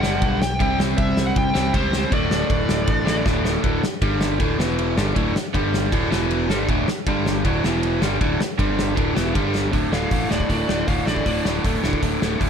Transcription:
Already playing: lead electric guitar F#5
0.03 picked electric bass F#1, overdriven electric guitar G2 D3 G3, snare
0.22 picked electric bass B1, kick, ride
0.42 lead electric guitar G5, snare
0.60 picked electric bass C2, overdriven electric guitar C3 G3 C4, kick, ride
0.78 picked electric bass C2, snare
0.98 picked electric bass C2, lead electric guitar E5, kick, ride
1.17 picked electric bass C2, snare
1.27 lead electric guitar F#5
1.36 picked electric bass C2, lead electric guitar G5, kick, ride
1.54 picked electric bass C2, overdriven electric guitar C3 G3 C4, snare
1.74 picked electric bass C#2, overdriven electric guitar C3 G3 C4, lead electric guitar C5, kick, ride
1.93 snare
2.11 picked electric bass D1, overdriven electric guitar D2 A2 D3, lead electric guitar D5, kick, ride
2.31 snare
2.50 picked electric bass D1, kick, ride
2.69 picked electric bass D1, snare
2.87 picked electric bass A1, kick, ride
3.05 picked electric bass A1, overdriven electric guitar D2 A2 D3, snare
3.24 picked electric bass D1, overdriven electric guitar D2 A2 D3, kick, snare
3.45 snare
3.63 picked electric bass D1, overdriven electric guitar D2 A2 D3, kick, ride
3.83 muted overdriven electric guitar stroke, muted picked electric bass stroke, snare
4.02 picked electric bass G1, overdriven electric guitar G2 D3 G3, kick, ride
4.21 snare
4.40 picked electric bass D1, overdriven electric guitar D2 A2 D3, kick, ride
4.59 picked electric bass E1, overdriven electric guitar E2 B2 E3, snare
4.79 ride
4.97 picked electric bass G1, overdriven electric guitar G2 D3 G3, snare
5.14 picked electric bass D1, overdriven electric guitar D2 A2 D3, kick, ride
5.35 muted overdriven electric guitar stroke, snare
5.54 picked electric bass G1, overdriven electric guitar G2 D3 G3, kick, ride
5.74 snare
5.92 picked electric bass D1, overdriven electric guitar D2 A2 D3, kick, ride
6.11 picked electric bass E1, overdriven electric guitar E2 B2 E3, snare
6.31 ride
6.49 picked electric bass G1, overdriven electric guitar G2 D3 G3, snare
6.69 picked electric bass D1, overdriven electric guitar D2 A2 D3, kick, ride
6.88 muted overdriven electric guitar stroke, snare
7.07 picked electric bass G1, overdriven electric guitar G2 D3 G3, kick, ride
7.26 snare
7.44 picked electric bass D1, overdriven electric guitar D2 A2 D3, kick, ride
7.64 picked electric bass E1, overdriven electric guitar E2 B2 E3, snare
7.83 ride
8.01 picked electric bass G1, overdriven electric guitar G2 D3 G3, snare
8.21 picked electric bass D1, overdriven electric guitar D2 A2 D3, kick, ride
8.40 muted overdriven electric guitar stroke, snare
8.58 picked electric bass G1, overdriven electric guitar G2 D3 G3, kick, ride
8.79 snare
8.95 picked electric bass D1, overdriven electric guitar D2 A2 D3, kick, ride
9.15 picked electric bass E1, overdriven electric guitar E2 B2 E3, snare
9.34 picked electric bass G1, overdriven electric guitar G2 D3 G3, kick, ride
9.55 snare
9.72 picked electric bass D1, overdriven electric guitar D2 A2 D3, kick, open hi-hat
9.92 picked electric bass D1, overdriven electric guitar D2 A2 D3, lead electric guitar F5, snare
10.11 picked electric bass A1, overdriven electric guitar D2 A2 D3, kick, open hi-hat
10.29 picked electric bass D1, overdriven electric guitar D2 A2 D3, lead electric guitar D5, snare
10.40 kick
10.49 picked electric bass D1, overdriven electric guitar D2 A2 D3, kick, open hi-hat
10.68 picked electric bass D1, overdriven electric guitar D2 A2 D3, snare
10.88 picked electric bass D1, overdriven electric guitar D2 A2 D3, lead electric guitar F5, kick, open hi-hat
11.06 picked electric bass A1, overdriven electric guitar D2 A2 D3, lead electric guitar D5, snare
11.16 kick
11.26 picked electric bass D1, overdriven electric guitar D2 A2 D3, kick, open hi-hat
11.45 picked electric bass D1, overdriven electric guitar D2 A2 D3, snare
11.65 picked electric bass D1, overdriven electric guitar D2 A2 D3, kick, open hi-hat
11.82 picked electric bass D1, overdriven electric guitar D2 A2 D3, snare
11.93 kick
12.02 picked electric bass D1, overdriven electric guitar D2 A2 D3, kick, open hi-hat
12.22 picked electric bass D1, overdriven electric guitar D2 A2 D3, snare
12.39 picked electric bass D1, overdriven electric guitar D2 A2 D3, kick, open hi-hat

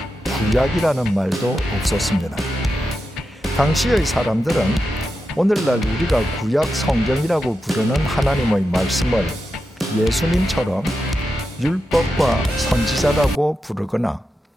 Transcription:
0.25 fingered electric bass C2, distorted electric guitar C3 G3 C4, snare, open hi-hat
0.52 distorted electric guitar D2 A2 D3, kick
0.79 open hi-hat
1.05 muted fingered electric bass stroke, muted distorted electric guitar stroke
1.32 snare, open hi-hat
1.58 fingered electric bass F1, distorted electric guitar F2 C3 F3, kick
1.85 fingered electric bass D1, distorted electric guitar D2 A2 D3, kick, open hi-hat
2.12 muted distorted electric guitar stroke
2.38 fingered electric bass C2, distorted electric guitar C3 G3 C4, snare, open hi-hat
2.64 fingered electric bass D1, distorted electric guitar D2 A2 D3, kick
2.91 open hi-hat
3.17 muted distorted electric guitar stroke, muted fingered electric bass stroke
3.44 fingered electric bass F1, distorted electric guitar F2 C3 F3, snare, open hi-hat
3.97 fingered electric bass D1, distorted electric guitar D2 A2 D3, kick, open hi-hat
4.22 muted distorted electric guitar stroke, muted fingered electric bass stroke
4.49 fingered electric bass C2, distorted electric guitar C3 G3 C4, snare, open hi-hat
4.76 fingered electric bass D1, distorted electric guitar D2 A2 D3, kick
5.04 open hi-hat
5.30 muted distorted electric guitar stroke, muted fingered electric bass stroke
5.56 snare, open hi-hat
5.82 fingered electric bass F1, distorted electric guitar F2 C3 F3, kick
6.09 fingered electric bass D1, distorted electric guitar D2 A2 D3, kick, open hi-hat
6.37 muted distorted electric guitar stroke
6.62 fingered electric bass C2, distorted electric guitar C3 G3 C4, snare, open hi-hat
6.89 fingered electric bass D1, distorted electric guitar D2 A2 D3, kick
7.16 open hi-hat
7.43 muted fingered electric bass stroke, muted distorted electric guitar stroke
7.69 snare, open hi-hat
7.95 fingered electric bass F1, distorted electric guitar F2 C3 F3, kick
8.21 fingered electric bass D1, distorted electric guitar D2 A2 D3, kick, open hi-hat
8.48 muted distorted electric guitar stroke, muted fingered electric bass stroke
8.74 fingered electric bass C2, distorted electric guitar C3 G3 C4, snare, open hi-hat
9.01 fingered electric bass D1, distorted electric guitar D2 A2 D3, kick
9.29 open hi-hat
9.54 muted distorted electric guitar stroke, muted fingered electric bass stroke
9.80 snare, open hi-hat
10.07 fingered electric bass F1, distorted electric guitar F2 C3 F3, kick
10.33 fingered electric bass D1, distorted electric guitar D2 A2 D3, kick, open hi-hat
10.60 muted distorted electric guitar stroke
10.85 fingered electric bass C2, distorted electric guitar C3 G3 C4, snare, open hi-hat
11.12 fingered electric bass D1, distorted electric guitar D2 A2 D3, kick
11.39 open hi-hat
11.66 muted distorted electric guitar stroke, muted fingered electric bass stroke
11.91 fingered electric bass F1, distorted electric guitar F2 C3 F3, snare
12.06 mid tom
12.19 snare
12.32 floor tom
12.44 fingered electric bass D1, distorted electric guitar D2 A2 D3, lead electric guitar C5, kick, crash
12.71 fingered electric bass D1, kick, open hi-hat
12.97 fingered electric bass D1, lead electric guitar F4, snare, open hi-hat
13.11 lead electric guitar D4
13.24 fingered electric bass D1, lead electric guitar D4, kick, open hi-hat

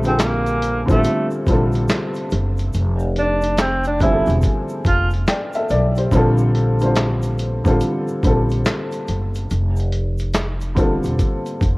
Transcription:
Already playing: upright bass A#1, upright piano D3 G3 C4 F4 A4
0.03 upright piano D3 G3 C4 F4, tenor saxophone C4, closed hi-hat, shaker
0.08 upright piano G#4
0.14 upright piano A4
0.19 tenor saxophone A#3, snare, clap, closed hi-hat, shaker
0.46 closed hi-hat, shaker
0.62 closed hi-hat, shaker
0.86 upright bass A1, upright piano D3 G3 C4 F4, kick, shaker
0.90 tenor saxophone A3, upright piano A4, closed hi-hat
1.04 closed hi-hat, shaker
1.31 shaker
1.46 upright bass A#1, upright piano C3 G3 C4 F4 A4, kick, closed hi-hat, shaker
1.53 upright piano D3
1.72 closed hi-hat, shaker
1.88 snare, clap, closed hi-hat, shaker
2.14 closed hi-hat, shaker
2.30 upright bass F#1, closed hi-hat, shaker
2.57 closed hi-hat, shaker
2.73 upright bass F1, closed hi-hat, shaker
2.99 shaker
3.16 tenor saxophone D4, closed hi-hat
3.41 closed hi-hat, shaker
3.57 tenor saxophone C4, snare, clap, closed hi-hat, shaker
3.84 tenor saxophone D4, closed hi-hat, shaker
4.00 upright piano D3 G3 C4, tenor saxophone E4, kick, closed hi-hat, shaker
4.04 upright piano F3 G#4
4.11 upright piano A4
4.26 upright bass E1, closed hi-hat, shaker
4.42 kick, closed hi-hat, shaker
4.69 shaker
4.85 upright bass F1, tenor saxophone F4, kick, closed hi-hat, shaker
5.11 closed hi-hat, shaker
5.27 upright piano D5 G5, snare, clap, closed hi-hat, shaker
5.53 upright piano A4 E5, closed hi-hat, shaker
5.69 upright bass B1, upright piano A4 D5, closed hi-hat, shaker
5.96 upright piano G4 C5, closed hi-hat, shaker
6.12 upright bass A#1, upright piano D3 G3 C4 F4, kick, closed hi-hat, shaker
6.16 upright piano A4
6.38 shaker
6.55 closed hi-hat
6.79 upright piano D3 G3 C4, closed hi-hat, shaker
6.83 upright piano F4 C5
6.95 snare, clap, closed hi-hat, shaker
7.22 closed hi-hat, shaker
7.38 closed hi-hat, shaker
7.64 upright bass A1, upright piano D3 G3 C4 F4 A4, kick, closed hi-hat, shaker
7.80 closed hi-hat, shaker
8.08 shaker
8.23 upright bass A#1, upright piano D3 G3 C4 F4, kick, closed hi-hat, shaker
8.27 upright piano A4
8.49 closed hi-hat, shaker
8.65 snare, clap, closed hi-hat, shaker
8.91 closed hi-hat, shaker
9.07 upright bass F#1, closed hi-hat, shaker
9.34 closed hi-hat, shaker
9.50 upright bass F1, closed hi-hat, shaker
9.76 closed hi-hat, shaker
9.92 closed hi-hat
10.18 closed hi-hat, shaker
10.34 snare, clap, closed hi-hat, shaker
10.61 closed hi-hat, shaker
10.75 upright piano D3 G3 C4 F4 A4, kick, closed hi-hat, shaker
11.03 upright bass E1, closed hi-hat, shaker
11.19 kick, closed hi-hat, shaker
11.46 closed hi-hat, shaker
11.61 upright bass F1, kick, closed hi-hat, shaker

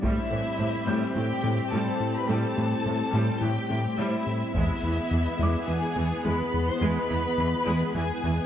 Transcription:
0.02 analog synth bass A2, cello section A2, french horn section G3 C4, viola section G3 C4, analog synth pad A3 E4 G4 C5, violin section E4 E5, taiko
0.31 analog synth bass A2, cello section A2, viola section E3
0.59 analog synth bass A2, cello section A2, viola section C3
0.87 cello section A2, analog synth bass A2, viola section G3, felt piano G6
1.16 cello section A2, analog synth bass A2, viola section E3, violin section G4 G5
1.44 cello section A2, analog synth bass A2, viola section C3
1.72 analog synth bass A2, cello section A2, viola section G3, violin section A4 A5
2.00 analog synth bass A2
2.15 violin section B4 B5
2.29 analog synth bass A2, cello section A2, viola section G3, violin section A4 A5
2.57 cello section A2, analog synth bass A2, viola section E3
2.86 analog synth bass A2, cello section A2, viola section C3
3.13 analog synth bass A2, cello section A2, viola section G3
3.41 analog synth bass A2, cello section A2, viola section E3, violin section G4 G5
3.70 analog synth bass A2, cello section A2, viola section C3
3.98 analog synth bass A2, cello section A2, viola section G3, violin section E4 E5
4.27 analog synth bass A2
4.54 analog synth bass E2, cello section E2, french horn section G#3 B3, viola section G#3 B3, analog synth pad B3 E4 G#4 B4, violin section E4 E5, taiko
4.83 analog synth bass E2, cello section E2, viola section E3
5.11 analog synth bass E2, cello section E2, viola section E3
5.39 analog synth bass E2, cello section E2, viola section G#3, felt piano D6
5.68 analog synth bass E2, cello section E2, viola section E3, violin section G#4 G#5
5.96 analog synth bass E2, cello section E2, viola section E3
6.25 analog synth bass E2, cello section E2, viola section G#3, violin section B4 B5
6.54 analog synth bass E2
6.69 violin section C5 C6
6.81 analog synth bass E2, cello section E2, viola section G#3, violin section B4 B5
7.11 analog synth bass E2, cello section E2, viola section E3
7.38 analog synth bass E2, cello section E2, viola section E3
7.67 analog synth bass E2, cello section E2, viola section G#3
7.95 analog synth bass E2, cello section E2, viola section E3, violin section G#4 G#5
8.23 analog synth bass E2, cello section E2, viola section E3

